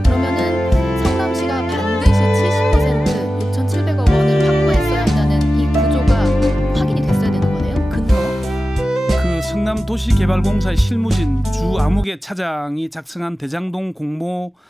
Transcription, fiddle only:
\new Staff \with { instrumentName = "Fiddle" } { \time 6/8 \key c \major \tempo 4. = 60 a'4 a'4 a'8 c''8 | d''4. r4. | d''4 a'8 f'4.~ | f'2 r4 |
c''8 g'8 b'16 c''16 e''8 r4 | r2. | }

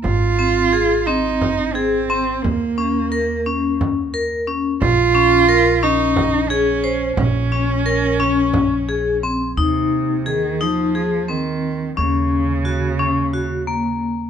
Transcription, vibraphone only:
\new Staff \with { instrumentName = "Vibraphone" } { \time 7/8 \key f \phrygian \tempo 4 = 88 r8 c'8 aes'8 c'4 aes'8 c'8 | r8 des'8 bes'8 des'4 bes'8 des'8 | r8 des'8 bes'8 des'4 aes'8 c''8 | r8 des'8 bes'8 des'4 aes'8 c'8 |
ees'4 aes'8 ees'8 aes'8 c'4 | des'4 ges'8 des'8 ges'8 bes4 | }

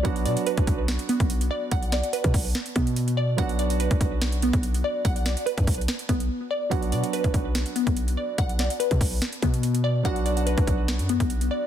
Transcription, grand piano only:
\new Staff \with { instrumentName = "Grand piano" } { \time 4/4 \key b \minor \tempo 4 = 144 <fis b d' fis'>1~ | <fis b d' fis'>1 | <fis b d' fis'>1~ | <fis b d' fis'>1 |
<fis b d' fis'>1~ | <fis b d' fis'>1 | <fis b d' fis'>1 | }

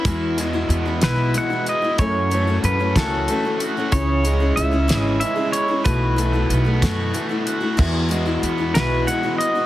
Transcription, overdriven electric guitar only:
\new Staff \with { instrumentName = "Overdriven electric guitar" } { \time 6/8 \key e \major \tempo 4. = 62 e,8 gis8 b8 e'8 gis8 e'8 | fis,8 a8 cis'8 fis'8 a8 fis'8 | cis8 gis8 cis'8 e'8 gis8 e'8 | b,8 a8 b8 fis'8 a8 fis'8 |
e,8 gis8 b8 fis'8 gis8 fis'8 | }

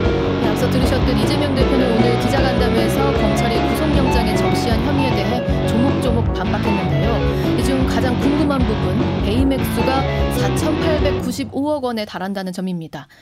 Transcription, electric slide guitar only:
\new Staff \with { instrumentName = "Electric slide guitar" } { \time 4/4 \key fis \major \tempo 4 = 154 ais'4 r2. | a'8 cis''8 fis''4 cis''8 a'8 cis''8 a'8 | e''8 eis''4 r8 \tuplet 3/2 { r8 a''8 fis''8 e''8 fis''4 } | \tuplet 3/2 { r4 a''8 fis''8 e''8 cis''8 e''8 cis''8 cis''8~ } cis''8 r8 |
r4 \tuplet 3/2 { a''8 fis''8 e''8 cis''8 b'8 fis'8 e'8 fis'8. r16 } | r1 | r4 \tuplet 3/2 { a''8 fis''8 e''8 cis''8 b'8 fis'8 e'8 fis'8. r16 } | fis'8 r2. r8 | }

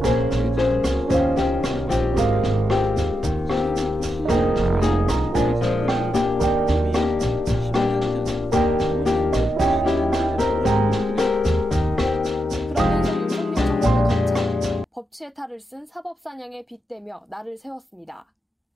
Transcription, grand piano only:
\new Staff \with { instrumentName = "Grand piano" } { \time 4/4 \key ees \major \tempo 4 = 113 << { r1 | r1 | r4. bes''8 aes''4 g''4 | r1 |
r4. ees''8 g''4 g''8 bes''8 | r1 | r1 | } \\ { <des' bes' c'' aes''>2 <des' g' c'' f''>2 | <c' g' bes' f''>1 | <ees' aes' bes' g''>2 <f' bes' d'' aes''>2 | <bes' d'' g''>1 |
<bes' d'' g''>2 <fes' des'' ees'' g''>2 | <c'' g'' bes''>1 | <f'' g'' ees'''>2 <d'' g'' c'''>2 | } >> }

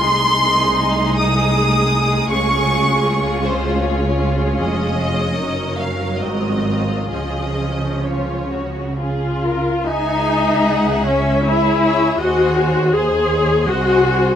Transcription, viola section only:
\new Staff \with { instrumentName = "Viola section" } { \time 3/4 \key des \major \tempo 4 = 77 << { ees'2. | des'2.~ | des'2 c'4 | des'2 f'4 |
\key cis \minor dis'4. cis'8 e'4 | fis'4 gis'4 fis'4 | } \\ { aes2.~ | aes2. | aes4 ges2 | f2 r4 |
r2. | r2. | } >> }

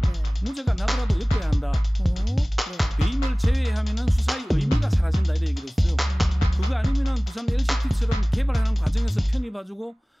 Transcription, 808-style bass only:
\new Staff \with { instrumentName = "808-style bass" } { \clef bass \time 4/4 \key cis \dorian \tempo 4 = 141 gis,,8. ais,,16 r8 gis,,4 gis,,8 gis,,8 gis,,8 | gis,,8. gis,,8 gis,16 gis,,8 r8 gis,,8 gis,,4 | cis,4 b,,8 cis,8 r8 cis8 gis,8 cis,8 | cis,4 r8 cis,4 cis,8 cis,4 |
a,,8. b,,16 r8 a,,4 a,,8 a,,8 a,,8 | a,,8. a,,8 a,16 a,,8 r2 | }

